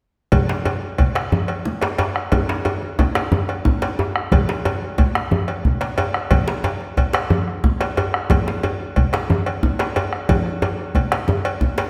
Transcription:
0.32 bombo rim soft
0.32 bombo low medium
0.32 cowbell medium
0.32 high conga medium
0.32 low conga medium
0.32 djembe bass medium
0.49 bombo rim soft
0.49 djembe slap medium
0.65 cowbell soft
0.65 djembe slap soft
0.65 djembe tone medium
0.82 high conga soft
0.98 bombo low medium
0.98 cowbell soft
0.98 high conga soft
0.98 low conga medium
1.15 bombo rim medium
1.15 cowbell soft
1.15 djembe slap medium
1.32 djembe tone medium
1.32 high conga medium
1.32 djembe bass medium
1.48 bombo rim soft
1.48 cowbell soft
1.48 djembe slap soft
1.65 low conga medium
1.81 cowbell soft
1.81 djembe slap medium
1.98 cowbell soft
1.98 djembe tone medium
2.16 bombo rim medium
2.32 bombo low medium
2.32 cowbell soft
2.32 high conga medium
2.32 djembe bass medium
2.32 low conga medium
2.49 bombo rim soft
2.49 djembe slap medium
2.65 cowbell soft
2.65 djembe slap soft
2.65 djembe tone medium
2.82 high conga soft
2.99 bombo low loud
2.99 cowbell soft
2.99 high conga soft
2.99 low conga medium
3.15 bombo rim medium
3.15 cowbell soft
3.15 djembe slap medium
3.32 high conga medium
3.32 djembe tone medium
3.32 djembe bass medium
3.48 bombo rim soft
3.48 cowbell soft
3.48 djembe slap soft
3.65 bombo low loud
3.65 low conga medium
3.82 cowbell soft
3.82 djembe slap medium
3.99 djembe tone medium
4.16 bombo rim medium
4.32 bombo rim soft
4.32 bombo low loud
4.32 cowbell medium
4.32 high conga medium
4.32 low conga medium
4.32 djembe bass medium
4.49 bombo rim soft
4.49 djembe slap medium
4.65 cowbell soft
4.65 djembe slap soft
4.65 djembe tone medium
4.82 high conga soft
4.98 bombo low loud
4.98 cowbell soft
4.98 high conga soft
4.98 low conga medium
5.15 bombo rim medium
5.15 djembe slap medium
5.31 high conga medium
5.31 djembe tone medium
5.31 djembe bass medium
5.48 bombo rim soft
5.48 cowbell soft
5.48 djembe slap soft
5.65 bombo low loud
5.65 low conga medium
5.81 cowbell soft
5.81 djembe slap soft
5.98 cowbell medium
5.98 djembe tone medium
6.14 bombo rim medium
6.31 bombo low loud
6.31 cowbell medium
6.31 djembe slap soft
6.31 high conga medium
6.31 low conga medium
6.31 djembe bass medium
6.47 djembe slap medium
6.47 high conga soft
6.64 cowbell medium
6.64 djembe tone medium
6.80 djembe slap soft
6.80 high conga soft
6.97 bombo low medium
6.97 cowbell soft
6.97 djembe slap soft
6.97 low conga medium
7.13 bombo rim medium
7.13 cowbell medium
7.13 djembe slap medium
7.13 high conga soft
7.30 djembe tone medium
7.30 high conga medium
7.30 djembe bass medium
7.47 bombo rim soft
7.47 high conga soft
7.64 bombo rim soft
7.64 bombo low loud
7.64 high conga soft
7.64 low conga medium
7.80 bombo rim soft
7.80 cowbell soft
7.80 djembe slap medium
7.97 cowbell soft
7.97 djembe slap soft
7.97 djembe tone medium
8.14 bombo rim medium
8.30 bombo rim soft
8.30 bombo low loud
8.30 cowbell medium
8.30 high conga medium
8.30 low conga medium
8.30 djembe bass medium
8.47 bombo rim soft
8.47 djembe slap medium
8.63 cowbell soft
8.63 djembe slap soft
8.63 djembe tone medium
8.80 high conga soft
8.96 bombo low loud
8.96 cowbell soft
8.96 high conga soft
8.96 low conga medium
9.13 bombo rim medium
9.13 cowbell soft
9.13 djembe slap medium
9.30 high conga medium
9.30 djembe tone medium
9.30 djembe bass medium
9.46 bombo rim soft
9.46 cowbell soft
9.46 djembe slap soft
9.63 bombo low medium
9.63 low conga medium
9.79 cowbell soft
9.79 djembe slap medium
9.96 cowbell medium
9.96 djembe tone medium
10.13 bombo rim medium
10.29 bombo low medium
10.29 cowbell medium
10.29 high conga medium
10.29 low conga medium
10.29 djembe bass medium
10.46 bombo rim soft
10.62 cowbell soft
10.62 djembe slap soft
10.62 djembe tone medium
10.79 high conga soft
10.95 bombo low medium
10.95 cowbell soft
10.95 high conga soft
10.95 low conga medium
11.12 bombo rim medium
11.12 cowbell soft
11.12 djembe slap medium
11.28 high conga medium
11.28 djembe tone medium
11.28 djembe bass medium
11.45 bombo rim soft
11.45 cowbell soft
11.45 djembe slap soft
11.61 bombo low medium
11.61 low conga medium
11.78 cowbell soft
11.78 djembe slap medium

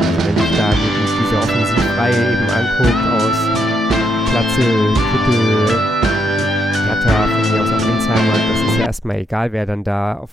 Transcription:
0.00 0.55 E2 loud
0.00 0.13 E3 medium
0.00 0.13 A3 medium
0.00 0.12 C4 medium
0.00 0.40 C4 medium
0.00 0.12 E4 loud
0.00 0.41 E4 medium
0.00 0.39 A4 medium
0.00 0.44 E5 medium
0.00 snare medium
0.18 snare medium
0.18 high conga medium
0.36 0.71 E3 medium
0.36 0.71 A3 medium
0.36 0.72 C4 medium
0.36 0.72 E4 medium
0.36 snare medium
0.36 low conga medium
0.40 0.75 C5 medium
0.54 snare medium
0.54 low conga medium
0.70 1.75 G2 medium
0.70 1.60 G2 loud
0.70 1.76 D3 medium
0.70 1.76 G3 medium
0.70 1.75 B3 medium
0.70 2.82 D4 medium
0.70 1.75 D4 medium
0.70 2.82 G4 medium
0.70 2.81 B4 medium
0.70 2.82 D5 medium
0.70 kick loud
0.70 crash medium
0.70 high conga medium
0.70 low conga medium
0.77 1.41 D5 medium
0.90 low conga soft
1.07 closed hi-hat medium
1.42 closed hi-hat medium
1.42 low conga medium
1.49 1.79 E5 medium
1.76 2.66 G2 medium
1.76 2.83 G2 medium
1.76 2.82 D3 medium
1.76 2.82 G3 medium
1.76 2.81 B3 medium
1.76 2.81 D4 medium
1.76 kick medium
1.76 snare loud
1.76 closed hi-hat medium
1.76 high conga medium
1.82 2.52 G5 medium
2.12 closed hi-hat medium
2.12 low conga medium
2.48 closed hi-hat medium
2.53 2.87 F#5 medium
2.83 3.88 A2 medium
2.83 3.72 A2 loud
2.83 3.88 E3 medium
2.83 3.88 A3 medium
2.83 4.95 C4 medium
2.83 3.89 C4 medium
2.83 4.94 E4 medium
2.83 3.89 E4 medium
2.83 4.95 A4 medium
2.83 4.95 E5 medium
2.83 kick loud
2.83 closed hi-hat medium
2.83 high conga loud
2.83 low conga medium
2.87 3.56 E5 medium
3.00 low conga soft
3.19 closed hi-hat medium
3.54 3.92 D5 medium
3.54 closed hi-hat medium
3.54 low conga medium
3.90 4.79 A2 medium
3.90 4.95 A2 medium
3.90 4.95 E3 medium
3.90 4.95 A3 medium
3.90 4.95 C4 medium
3.90 4.94 E4 medium
3.90 4.27 C5 medium
3.90 kick medium
3.90 snare loud
3.90 closed hi-hat medium
3.90 high conga medium
4.26 4.62 C5 medium
4.26 closed hi-hat medium
4.26 low conga medium
4.61 4.95 C5 medium
4.61 closed hi-hat medium
4.95 6.00 G2 medium
4.95 5.84 G2 medium
4.95 6.01 D3 medium
4.95 6.01 G3 medium
4.95 6.01 B3 medium
4.95 7.06 D4 medium
4.95 7.06 G4 medium
4.95 7.06 B4 medium
4.95 7.06 D5 medium
4.95 5.69 D5 medium
4.95 kick loud
4.95 closed hi-hat medium
4.95 high conga medium
4.95 low conga medium
4.99 6.00 D4 loud
5.15 low conga soft
5.32 closed hi-hat medium
5.67 6.02 E5 medium
5.67 closed hi-hat medium
5.67 low conga medium
6.01 6.91 G2 medium
6.01 7.05 G2 medium
6.01 7.07 D3 medium
6.01 7.07 G3 medium
6.01 7.06 B3 medium
6.01 7.06 D4 medium
6.01 6.75 G5 medium
6.01 kick medium
6.01 snare loud
6.01 closed hi-hat medium
6.01 high conga medium
6.38 closed hi-hat medium
6.38 low conga medium
6.73 7.11 F#5 medium
6.73 closed hi-hat medium
7.06 8.11 A2 medium
7.06 7.96 A2 medium
7.06 8.12 E3 medium
7.06 8.12 A3 medium
7.06 8.86 C4 medium
7.06 8.13 C4 medium
7.06 8.86 E4 medium
7.06 8.12 E4 medium
7.06 8.86 A4 medium
7.06 8.86 E5 medium
7.06 kick medium
7.06 closed hi-hat medium
7.06 high conga medium
7.06 low conga medium
7.12 7.77 E5 medium
7.44 closed hi-hat medium
7.79 8.17 D5 medium
7.79 closed hi-hat medium
7.79 low conga medium
7.98 low conga soft
8.14 8.86 A2 medium
8.14 8.86 E3 medium
8.14 8.86 A3 medium
8.14 8.86 C4 medium
8.14 8.86 E4 medium
8.14 8.86 C5 medium
8.14 snare medium
8.14 high conga medium
8.33 snare medium
8.50 high conga medium
8.68 mid tom medium
8.68 high conga medium

